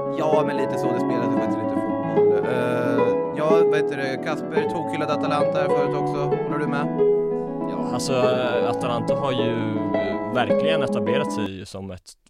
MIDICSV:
0, 0, Header, 1, 2, 480
1, 0, Start_track
1, 0, Key_signature, 3, "major"
1, 0, Tempo, 526316
1, 1233, Time_signature, 3, 2, 24, 8
1, 1714, Tempo, 538600
1, 4594, Tempo, 597015
1, 5554, Tempo, 638978
1, 6994, Tempo, 571429
1, 9716, End_track
2, 0, Start_track
2, 0, Title_t, "Nylon-string guitar"
2, 0, Program_c, 0, 24
2, 0, Note_on_c, 0, 49, 78
2, 0, Note_on_c, 0, 64, 55
2, 0, Note_on_c, 0, 73, 112
2, 50, Note_on_c, 0, 61, 54
2, 155, Note_off_c, 0, 64, 0
2, 166, Note_on_c, 0, 64, 60
2, 261, Note_off_c, 0, 73, 0
2, 285, Note_off_c, 0, 61, 0
2, 295, Note_on_c, 0, 61, 57
2, 296, Note_on_c, 0, 69, 101
2, 417, Note_on_c, 0, 57, 52
2, 518, Note_off_c, 0, 64, 0
2, 525, Note_off_c, 0, 69, 0
2, 529, Note_on_c, 0, 64, 60
2, 654, Note_on_c, 0, 66, 53
2, 761, Note_off_c, 0, 64, 0
2, 772, Note_on_c, 0, 64, 63
2, 881, Note_off_c, 0, 61, 0
2, 892, Note_on_c, 0, 61, 59
2, 989, Note_off_c, 0, 64, 0
2, 1000, Note_on_c, 0, 64, 64
2, 1110, Note_off_c, 0, 61, 0
2, 1121, Note_on_c, 0, 61, 61
2, 1123, Note_off_c, 0, 57, 0
2, 1202, Note_off_c, 0, 49, 0
2, 1231, Note_off_c, 0, 64, 0
2, 1237, Note_off_c, 0, 61, 0
2, 1241, Note_off_c, 0, 66, 0
2, 1244, Note_on_c, 0, 45, 79
2, 1245, Note_on_c, 0, 64, 110
2, 1354, Note_off_c, 0, 64, 0
2, 1365, Note_on_c, 0, 64, 56
2, 1489, Note_on_c, 0, 61, 63
2, 1597, Note_off_c, 0, 64, 0
2, 1608, Note_on_c, 0, 64, 67
2, 1712, Note_off_c, 0, 61, 0
2, 1723, Note_on_c, 0, 61, 64
2, 1845, Note_on_c, 0, 52, 56
2, 1960, Note_off_c, 0, 64, 0
2, 1967, Note_on_c, 0, 68, 113
2, 1971, Note_on_c, 0, 64, 64
2, 2085, Note_off_c, 0, 64, 0
2, 2089, Note_on_c, 0, 66, 58
2, 2192, Note_off_c, 0, 68, 0
2, 2201, Note_off_c, 0, 66, 0
2, 2204, Note_on_c, 0, 64, 66
2, 2205, Note_on_c, 0, 69, 100
2, 2323, Note_off_c, 0, 61, 0
2, 2334, Note_on_c, 0, 61, 68
2, 2448, Note_off_c, 0, 64, 0
2, 2459, Note_on_c, 0, 64, 66
2, 2562, Note_off_c, 0, 52, 0
2, 2566, Note_off_c, 0, 61, 0
2, 2577, Note_on_c, 0, 61, 64
2, 2646, Note_off_c, 0, 45, 0
2, 2661, Note_off_c, 0, 69, 0
2, 2686, Note_off_c, 0, 61, 0
2, 2687, Note_off_c, 0, 64, 0
2, 2697, Note_on_c, 0, 71, 115
2, 2704, Note_on_c, 0, 40, 88
2, 2815, Note_on_c, 0, 64, 54
2, 2931, Note_on_c, 0, 62, 65
2, 3032, Note_off_c, 0, 64, 0
2, 3042, Note_on_c, 0, 64, 73
2, 3146, Note_off_c, 0, 62, 0
2, 3150, Note_off_c, 0, 71, 0
2, 3155, Note_on_c, 0, 62, 70
2, 3159, Note_on_c, 0, 68, 115
2, 3288, Note_on_c, 0, 47, 53
2, 3390, Note_off_c, 0, 64, 0
2, 3400, Note_on_c, 0, 64, 61
2, 3529, Note_off_c, 0, 68, 0
2, 3533, Note_on_c, 0, 66, 55
2, 3625, Note_off_c, 0, 64, 0
2, 3636, Note_on_c, 0, 64, 64
2, 3750, Note_off_c, 0, 62, 0
2, 3761, Note_on_c, 0, 62, 61
2, 3859, Note_off_c, 0, 64, 0
2, 3870, Note_on_c, 0, 64, 65
2, 3977, Note_off_c, 0, 62, 0
2, 3987, Note_off_c, 0, 47, 0
2, 3987, Note_on_c, 0, 62, 58
2, 4080, Note_off_c, 0, 40, 0
2, 4104, Note_off_c, 0, 66, 0
2, 4105, Note_off_c, 0, 62, 0
2, 4105, Note_off_c, 0, 64, 0
2, 4108, Note_on_c, 0, 45, 81
2, 4108, Note_on_c, 0, 69, 102
2, 4230, Note_on_c, 0, 64, 52
2, 4351, Note_on_c, 0, 61, 54
2, 4476, Note_off_c, 0, 64, 0
2, 4487, Note_on_c, 0, 64, 58
2, 4594, Note_off_c, 0, 61, 0
2, 4603, Note_on_c, 0, 61, 58
2, 4709, Note_on_c, 0, 52, 46
2, 4799, Note_off_c, 0, 69, 0
2, 4821, Note_off_c, 0, 64, 0
2, 4826, Note_on_c, 0, 73, 101
2, 4830, Note_on_c, 0, 64, 52
2, 4943, Note_off_c, 0, 64, 0
2, 4946, Note_on_c, 0, 66, 47
2, 5036, Note_off_c, 0, 45, 0
2, 5051, Note_off_c, 0, 73, 0
2, 5061, Note_off_c, 0, 52, 0
2, 5062, Note_on_c, 0, 71, 97
2, 5063, Note_off_c, 0, 66, 0
2, 5065, Note_off_c, 0, 61, 0
2, 5067, Note_on_c, 0, 50, 71
2, 5189, Note_on_c, 0, 66, 52
2, 5307, Note_on_c, 0, 62, 55
2, 5419, Note_off_c, 0, 66, 0
2, 5429, Note_on_c, 0, 66, 45
2, 5535, Note_off_c, 0, 71, 0
2, 5543, Note_off_c, 0, 50, 0
2, 5556, Note_off_c, 0, 66, 0
2, 5557, Note_off_c, 0, 62, 0
2, 5561, Note_on_c, 0, 69, 96
2, 5565, Note_on_c, 0, 52, 61
2, 5699, Note_on_c, 0, 64, 44
2, 5819, Note_on_c, 0, 59, 43
2, 5932, Note_off_c, 0, 64, 0
2, 5941, Note_on_c, 0, 64, 47
2, 6032, Note_off_c, 0, 69, 0
2, 6059, Note_off_c, 0, 59, 0
2, 6063, Note_on_c, 0, 68, 70
2, 6068, Note_on_c, 0, 59, 49
2, 6181, Note_off_c, 0, 64, 0
2, 6190, Note_on_c, 0, 64, 40
2, 6298, Note_off_c, 0, 59, 0
2, 6307, Note_on_c, 0, 59, 47
2, 6425, Note_on_c, 0, 61, 35
2, 6524, Note_off_c, 0, 64, 0
2, 6533, Note_on_c, 0, 64, 47
2, 6647, Note_off_c, 0, 59, 0
2, 6656, Note_on_c, 0, 59, 46
2, 6742, Note_off_c, 0, 68, 0
2, 6760, Note_off_c, 0, 64, 0
2, 6770, Note_on_c, 0, 64, 44
2, 6879, Note_off_c, 0, 59, 0
2, 6888, Note_on_c, 0, 59, 41
2, 6969, Note_off_c, 0, 52, 0
2, 6994, Note_off_c, 0, 59, 0
2, 6997, Note_off_c, 0, 64, 0
2, 6997, Note_on_c, 0, 69, 79
2, 7002, Note_on_c, 0, 45, 53
2, 7003, Note_off_c, 0, 61, 0
2, 7166, Note_on_c, 0, 64, 39
2, 7231, Note_off_c, 0, 69, 0
2, 7245, Note_on_c, 0, 71, 74
2, 7321, Note_on_c, 0, 61, 42
2, 7486, Note_on_c, 0, 52, 41
2, 7637, Note_off_c, 0, 64, 0
2, 7647, Note_on_c, 0, 64, 40
2, 7707, Note_off_c, 0, 71, 0
2, 7719, Note_on_c, 0, 73, 76
2, 7796, Note_off_c, 0, 52, 0
2, 7806, Note_on_c, 0, 52, 42
2, 7952, Note_off_c, 0, 73, 0
2, 7958, Note_off_c, 0, 64, 0
2, 7967, Note_on_c, 0, 69, 77
2, 7970, Note_on_c, 0, 64, 47
2, 8044, Note_off_c, 0, 61, 0
2, 8125, Note_on_c, 0, 62, 38
2, 8276, Note_off_c, 0, 64, 0
2, 8286, Note_on_c, 0, 64, 48
2, 8405, Note_off_c, 0, 45, 0
2, 8418, Note_off_c, 0, 69, 0
2, 8432, Note_off_c, 0, 52, 0
2, 8436, Note_off_c, 0, 62, 0
2, 8436, Note_on_c, 0, 44, 52
2, 8438, Note_off_c, 0, 64, 0
2, 8439, Note_on_c, 0, 76, 83
2, 8590, Note_on_c, 0, 64, 44
2, 8754, Note_on_c, 0, 59, 41
2, 8886, Note_off_c, 0, 76, 0
2, 8901, Note_off_c, 0, 64, 0
2, 8904, Note_on_c, 0, 56, 48
2, 8905, Note_on_c, 0, 73, 86
2, 9068, Note_on_c, 0, 64, 39
2, 9216, Note_off_c, 0, 56, 0
2, 9226, Note_on_c, 0, 56, 42
2, 9367, Note_off_c, 0, 73, 0
2, 9376, Note_off_c, 0, 64, 0
2, 9381, Note_on_c, 0, 71, 72
2, 9386, Note_on_c, 0, 64, 47
2, 9473, Note_off_c, 0, 59, 0
2, 9553, Note_on_c, 0, 62, 37
2, 9698, Note_off_c, 0, 64, 0
2, 9716, Note_off_c, 0, 44, 0
2, 9716, Note_off_c, 0, 56, 0
2, 9716, Note_off_c, 0, 62, 0
2, 9716, Note_off_c, 0, 71, 0
2, 9716, End_track
0, 0, End_of_file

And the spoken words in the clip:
Ja, men lite så, det spelas ju faktiskt lite fotboll. Eh, ja, vad heter det, Kasper, tokhyllade Atalanta här förut också, håller du med? Ja, alltså Atalanta har ju verkligen etablerat sig som ett